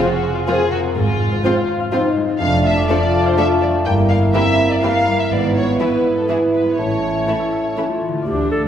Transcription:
Already playing: F2 F3 C4 G#4 C5
0.00 C4 F4 F#4
0.11 F5
0.23 C6
0.35 F4 F5
0.47 F3 C4 F4 G#4 A#4 C5
0.60 F4
0.71 C3 F#4
0.84 C4
0.95 G#1 G#2 F4 G#4
1.08 C4
1.20 F4
1.32 C5
1.44 F3 C4 F4
1.56 F5
1.68 C6
1.80 F5
1.92 F3 C4 D#4 F4 C5
2.04 F4
2.16 G#3
2.28 C4
2.40 F1 F2 A3 D4 F5
2.52 A3
2.64 F4 E5
2.77 D5
2.88 F3 A3 D4 F4 A4 D5
3.01 F5
3.13 D6
3.26 C5 F5
3.38 F3 A3 D4 A4 D5 E5
3.50 F4
3.62 F3 D5
3.74 A3
3.85 G1 G2 A#3 E4 G5
3.98 A#3
4.10 E4 F5
4.23 E5
4.33 E3 A#3 C4 E4 G4 A#4 E5
4.47 E5
4.59 E6
4.70 D5 E5
4.82 E3 A#3 E4 G4 F5
4.95 A#3
5.08 G3
5.19 A#3 E5
5.31 G#1 G#2 B3 D5
5.43 B3
5.55 E4 C#5
5.68 E5
5.80 E3 B3 E4 B4
5.92 E5
6.04 E6
6.17 A4 E5
6.29 E3 B3 E4 G#4
6.42 B3
6.54 G#3 B4
6.66 B3
6.78 A1 A2 A3 C#4 E4 C#5
6.91 A3
7.02 E4
7.15 E5
7.27 E3 A3 E4 A4
7.40 E5
7.52 E6
7.64 E5
7.77 E3 A3 C#4 E4
7.89 A3 F4
8.01 E3
8.08 D3
8.13 A3
8.18 F4
8.22 D5
8.26 D2 D4 G4
8.51 A4

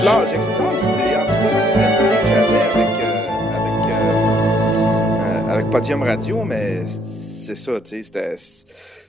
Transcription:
Already playing: G3 G4 A4 C#5 F#5
0.00 A2
0.11 A1 A2 A3 C#4 G4
0.23 A2 A3 E5
0.35 A1 A2 F#3 A3 F#4 D5
0.47 A2 A3
0.58 A1 A2 A3 D4 F#4
0.70 E5
0.81 A1 A2 F#3 A3 D5 F#5
0.92 A2 A3
1.03 A1 A2 A3 D4 F#4
1.15 A2 A3
1.27 A1 A2 G3 A3 G4 A4 C#5 E5
1.39 A2 A3
1.51 A1 A2 A3 C#4 G4 G5
1.74 A1 A2 G3 A3 F#5
1.86 A2 A3
1.98 A1 A2 A3 C#4 G4
2.10 A2 A3 E5
2.22 A1 A2 F3 A3 F4 D5
2.35 A2 A3
2.48 A1 A2 A3 D4 F4
2.61 E5
2.73 A1 A2 F3 A3 D5 F5
2.86 A2 A3
3.01 A1 A2 A3 D4 F4
3.13 A2 A3
3.27 A1 A2 E3 A3 C#4 E4 A4 C#5 A5
3.33 A2
3.39 A2
3.45 A2
3.51 A2
3.57 A2
3.64 A2
3.70 A2
3.77 A2
3.83 A2
3.89 A2
3.96 A2
4.03 A2
4.09 A2
4.15 A2
4.21 A2
4.28 A2
4.34 A2
4.40 A2
4.46 A2
4.53 A2
4.59 A2
4.66 A2
4.72 A2
4.78 A2
4.84 A2
4.90 A2
4.97 A2
5.03 A2
5.10 A2
5.16 A2
5.22 A2
5.28 A2
5.35 A2
5.41 A2
5.47 A2
5.53 A2
5.60 A2
5.66 A2
5.73 A2
5.78 A2
5.85 A2
5.91 A2
5.97 A2
6.03 A2
6.09 A2
6.15 A2
6.22 A2
6.28 A2
6.35 A2
6.41 A2
6.48 A2
6.54 A2
6.61 A2
6.67 A2
6.73 A2
6.80 A2

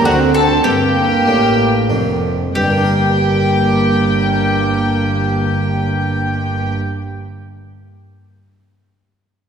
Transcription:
0.04 D2 D3 A3 C4 D4 F#4 F#5
0.34 A4 A5
0.64 G1 G2 A#3 G4 G5
1.26 A1 A2 A#3 D4
1.90 F1 F2 A#3 D4
2.55 G1 G2 A#3 G4 G5
2.63 G3
2.70 A#3
2.78 D4
2.84 A#4

